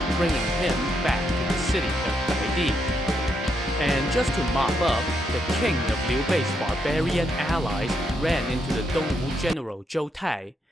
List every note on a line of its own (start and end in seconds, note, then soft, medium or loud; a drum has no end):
0.00 0.27 F2 medium
0.00 0.28 C3 medium
0.00 0.29 F3 medium
0.00 0.20 C4 medium
0.08 0.24 D2 loud
0.08 0.28 F3 medium
0.08 0.28 A3 medium
0.08 0.27 C4 medium
0.08 0.26 F4 medium
0.08 snare loud
0.28 0.42 F1 loud
0.28 0.67 F2 loud
0.28 0.67 C3 loud
0.28 0.68 F3 loud
0.28 0.68 A3 loud
0.28 0.70 C4 loud
0.28 0.70 F4 loud
0.28 kick loud
0.28 crash loud
0.28 crash medium
0.48 0.62 F1 loud
0.48 crash medium
0.67 0.81 F1 medium
0.67 0.88 F2 medium
0.67 0.87 C3 medium
0.67 0.88 F3 medium
0.67 0.89 A3 medium
0.67 0.90 C4 medium
0.67 snare loud
0.67 crash medium
0.71 0.89 F4 medium
0.87 1.02 F1 medium
0.87 1.08 F2 medium
0.87 1.08 C3 medium
0.87 1.09 F3 loud
0.87 1.09 A3 medium
0.87 1.10 C4 medium
0.87 1.10 F4 loud
0.87 crash medium
1.08 1.22 F1 loud
1.08 1.47 F2 loud
1.08 1.48 C3 loud
1.08 1.47 F3 medium
1.08 1.49 A3 loud
1.08 1.49 C4 loud
1.08 1.49 F4 loud
1.08 kick loud
1.08 crash medium
1.29 1.43 C2 medium
1.29 kick medium
1.29 crash medium
1.48 1.62 F1 medium
1.48 1.67 F2 medium
1.48 1.67 C3 medium
1.48 1.67 F3 medium
1.48 1.68 A3 medium
1.48 1.68 C4 loud
1.48 1.68 F4 medium
1.48 snare loud
1.48 crash loud
1.68 1.83 C2 loud
1.68 1.87 C3 medium
1.68 1.88 G3 loud
1.68 1.89 C4 loud
1.68 1.89 E4 loud
1.68 kick loud
1.68 crash medium
1.87 2.01 C2 medium
1.87 2.27 C3 medium
1.87 2.29 G3 loud
1.87 2.29 C4 loud
1.87 2.29 E4 loud
1.87 crash medium
2.07 2.22 C2 loud
2.07 crash medium
2.28 2.42 C2 medium
2.28 2.47 C3 medium
2.28 2.48 G3 medium
2.28 2.49 C4 medium
2.28 2.49 E4 medium
2.28 snare loud
2.28 crash loud
2.48 2.62 C2 loud
2.48 2.66 C3 medium
2.48 2.66 G3 medium
2.48 2.66 C4 medium
2.48 2.68 E4 medium
2.48 crash medium
2.67 2.83 C2 loud
2.67 3.05 C3 medium
2.67 3.07 G3 loud
2.67 3.07 C4 loud
2.67 3.07 E4 loud
2.67 kick loud
2.67 crash medium
2.89 3.03 G1 medium
2.89 kick medium
2.89 crash medium
3.07 3.36 C2 medium
3.07 3.27 C3 medium
3.07 3.28 G3 medium
3.07 3.28 C4 medium
3.07 3.29 E4 medium
3.07 snare loud
3.07 crash medium
3.28 3.47 C3 medium
3.28 3.47 G3 medium
3.28 3.47 C4 medium
3.28 3.48 E4 medium
3.28 kick medium
3.28 crash medium
3.47 3.62 A#1 loud
3.47 3.86 A#2 loud
3.47 3.87 D3 loud
3.47 3.88 F3 medium
3.47 3.89 A#3 loud
3.47 3.88 F4 loud
3.47 kick loud
3.47 crash medium
3.67 3.82 A#1 loud
3.67 crash medium
3.86 4.01 A#1 medium
3.86 4.06 A#2 medium
3.86 4.07 D3 medium
3.86 4.07 F3 medium
3.86 4.08 A#3 medium
3.86 4.09 F4 medium
3.86 snare loud
3.86 crash medium
4.07 4.22 A#1 medium
4.07 4.26 A#2 medium
4.07 4.27 D3 medium
4.07 4.28 F3 medium
4.07 4.27 A#3 medium
4.07 4.28 F4 loud
4.07 crash medium
4.27 4.42 A#1 loud
4.27 4.65 A#2 loud
4.27 4.66 D3 loud
4.27 4.66 F3 loud
4.27 4.68 A#3 loud
4.27 4.68 F4 loud
4.27 kick loud
4.27 crash medium
4.47 4.62 F1 medium
4.47 kick medium
4.47 crash medium
4.67 4.82 D2 loud
4.67 4.86 A#2 medium
4.67 4.87 D3 medium
4.67 4.87 F3 medium
4.67 4.87 A#3 medium
4.67 4.87 F4 medium
4.67 snare loud
4.67 crash medium
4.88 5.02 D#2 loud
4.88 5.07 D#3 medium
4.88 5.07 G3 loud
4.88 5.08 A#3 loud
4.88 5.08 D#4 loud
4.88 kick loud
4.88 crash loud
5.08 5.22 D#2 loud
5.08 5.48 D#3 loud
5.08 5.49 G3 loud
5.08 5.50 A#3 loud
5.08 5.49 D#4 loud
5.08 crash medium
5.29 5.43 D#2 medium
5.29 crash medium
5.48 5.62 D#2 medium
5.48 5.67 D#3 medium
5.48 5.68 G3 medium
5.48 5.68 A#3 medium
5.48 5.69 D#4 medium
5.48 snare loud
5.48 crash medium
5.67 5.82 D#2 medium
5.67 5.87 D#3 medium
5.67 5.88 G3 loud
5.67 5.88 A#3 medium
5.67 5.88 D#4 loud
5.67 crash medium
5.88 6.02 C2 loud
5.88 6.28 C3 loud
5.88 6.28 G3 loud
5.88 6.29 C4 loud
5.88 6.29 E4 loud
5.88 kick loud
5.88 crash medium
6.09 6.23 G1 medium
6.09 kick medium
6.09 crash medium
6.28 6.56 G2 loud
6.28 6.48 C3 medium
6.28 6.49 G3 medium
6.28 6.49 C4 medium
6.28 6.50 E4 loud
6.28 snare loud
6.28 crash medium
6.49 6.68 C3 medium
6.49 6.68 G3 medium
6.49 6.68 C4 medium
6.49 6.69 E4 loud
6.49 snare medium
6.69 6.83 F1 medium
6.69 6.88 F2 medium
6.69 6.88 C3 medium
6.69 6.89 F3 medium
6.69 kick loud
6.69 crash medium
6.88 7.03 F1 medium
6.88 7.07 F2 medium
6.88 7.07 C3 medium
6.88 open hi-hat soft
7.07 7.36 F1 medium
7.07 7.27 F2 medium
7.07 7.27 C3 medium
7.07 snare loud
7.07 open hi-hat medium
7.29 7.48 F2 medium
7.29 7.48 C3 medium
7.29 7.48 F3 medium
7.29 kick medium
7.29 open hi-hat medium
7.49 7.64 F1 medium
7.49 7.67 F2 medium
7.49 7.67 C3 medium
7.49 kick loud
7.49 open hi-hat medium
7.67 7.83 F1 medium
7.67 7.86 F2 medium
7.67 7.87 C3 medium
7.67 7.87 F3 medium
7.67 open hi-hat soft
7.87 8.03 F1 medium
7.87 8.07 F2 medium
7.87 8.07 C3 medium
7.87 8.08 F3 medium
7.87 snare loud
7.87 open hi-hat medium
8.08 8.23 F1 medium
8.08 8.27 F2 medium
8.08 8.27 C3 medium
8.08 kick medium
8.08 open hi-hat medium
8.28 8.43 F1 medium
8.28 8.48 F2 medium
8.28 8.48 C3 medium
8.28 8.48 F3 loud
8.28 kick loud
8.28 open hi-hat medium
8.49 8.64 F1 medium
8.49 8.68 F2 medium
8.49 8.68 C3 medium
8.49 open hi-hat medium
8.69 8.98 F1 medium
8.69 8.87 F2 medium
8.69 8.88 C3 medium
8.69 snare loud
8.69 open hi-hat medium
8.88 9.08 F2 medium
8.88 9.08 C3 loud
8.88 9.08 F3 loud
8.88 kick medium
8.88 open hi-hat medium
9.09 9.24 F1 medium
9.09 9.28 F2 medium
9.09 9.27 C3 medium
9.09 kick loud
9.09 open hi-hat medium
9.28 9.45 F1 medium
9.28 9.48 F2 medium
9.28 9.48 C3 medium
9.28 9.48 F3 medium
9.28 open hi-hat medium
9.50 9.53 F1 medium
9.50 9.53 F2 medium
9.50 9.53 C3 medium
9.50 snare loud
9.50 open hi-hat medium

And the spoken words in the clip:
bringing him back to the city of Baidi. And just to mop up, the king of Liu Bei's barbarian allies ran into the Dongwu general Zhou Tai,